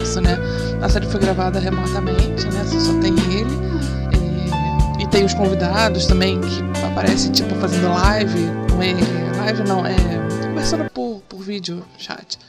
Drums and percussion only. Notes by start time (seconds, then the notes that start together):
0.24 kick, closed hi-hat
0.58 closed hi-hat
0.89 kick, closed hi-hat
1.21 snare, closed hi-hat
1.53 closed hi-hat
1.86 closed hi-hat
2.18 kick, closed hi-hat
2.51 closed hi-hat
2.84 closed hi-hat
3.16 snare, closed hi-hat
3.49 closed hi-hat
3.81 closed hi-hat
4.14 kick, closed hi-hat
4.47 closed hi-hat
4.79 kick, closed hi-hat
5.11 snare, closed hi-hat
5.45 closed hi-hat
5.77 closed hi-hat
6.09 kick, closed hi-hat
6.42 closed hi-hat
6.74 closed hi-hat
7.06 snare, closed hi-hat
7.39 closed hi-hat
7.72 snare, closed hi-hat
8.03 kick, closed hi-hat
8.36 closed hi-hat
8.68 kick, closed hi-hat
9.00 snare, closed hi-hat
9.33 closed hi-hat
9.66 closed hi-hat
9.97 kick, closed hi-hat
10.30 closed hi-hat
10.62 closed hi-hat